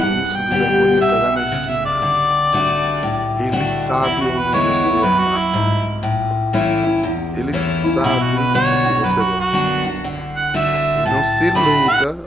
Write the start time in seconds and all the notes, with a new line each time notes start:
0.01 G2 F#5
0.36 G5
0.51 D3 G3 B3 G4
1.01 B2 E5
1.36 F#5
1.52 C#3
1.70 E5
1.86 D5
2.02 D3
2.53 D3 A3 D4 F#4
3.03 A2
3.52 D3 A3 D4 F#4
4.02 E2 E4
4.21 F#4
4.39 B4
4.53 D3 G#3 B3 E4 C#5
4.84 B3 E4
5.03 F#2 B4
5.19 F#4
5.36 E4
5.54 G#2
6.03 A2
6.53 E3 A3 C#4 E4
6.84 C#4 E4
7.03 E2
7.53 E3 A3 C#4 E4
7.84 C#4 E4
8.04 B2 E4
8.22 F#4
8.38 B4
8.54 D3 B3 D4 F#4 C#5
8.84 D4 F#4
9.04 F#2 B4
9.21 F#4
9.41 F#4
9.53 D3 B3 D4 F#4
9.85 D4 F#4
10.04 D3
10.36 F#5
10.54 D3 A3 D4 F#4 E5
11.06 A2 A5
11.55 D3 A3 D4 F#4 B5
11.86 D4 F#4 F#5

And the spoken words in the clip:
risco do demônio lhe pegar na esquina. Ele sabe onde você é fraco. Ele sabe o que você gosta. E não se iluda,